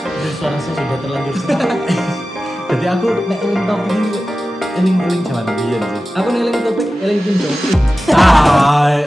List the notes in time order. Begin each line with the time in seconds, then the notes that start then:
0.05 A#3 C4 D#4 G4 C5 D6, crash, downlifter
0.44 A#3 D#4 G4 D5
0.77 D#4 F4 G4 G#4 A#4 F5
0.89 G5
0.99 C5
1.16 D#4 G4 G#4 A#4 F5
1.64 D#4 G4 G#4 A#4 F5
1.73 G4
1.97 D#4 G#4 C5 F5
2.05 A#5
2.36 D#4 G#4 C5 G#5
2.69 D#4 F4 G#4 C5 F5
2.93 A#3 F4 G4
3.08 A#2 D4 F4 G4 A#4 F5
3.17 G4
3.41 A#4
3.56 A#2 D4 G4 A#4 F5
3.89 A#3 C4 D#4 G4 C5, tambourine
4.03 tambourine
4.13 tambourine
4.28 A#3 D#4 G4 D5, tambourine
4.38 tambourine
4.61 D#4 F4 G4 G#4 A#4 F5, tambourine
4.76 tambourine
4.85 C5, tambourine
5.00 D#4 G4 G#4 A#4 F5
5.10 tambourine
5.25 tambourine
5.34 tambourine
5.47 D#4 G4 G#4 A#4 F5, tambourine
5.57 G4, tambourine
5.72 tambourine
5.81 D#4 G#4 C5 F5, tambourine
5.95 tambourine
6.05 tambourine
6.19 D#4 G#4 C5 G#5, tambourine
6.30 tambourine
6.53 D#4 F4 G#4 C5 F5, tambourine
6.68 tambourine
6.77 D4, reverse cymbal
6.92 D4
7.40 snare
7.49 snare
7.64 snare
7.73 C2 C4 D#4 A#4 C5 G5 D6, kick, closed hi-hat, downlifter
7.88 closed hi-hat
7.97 closed hi-hat, open hi-hat
8.12 C2 D#4 A#4 C5 A#5, closed hi-hat
8.21 kick, snare, clap, closed hi-hat
8.36 closed hi-hat
8.45 F1 D#4 F4 G#4 A#4 G5, closed hi-hat, open hi-hat
8.52 C5
8.60 C2, closed hi-hat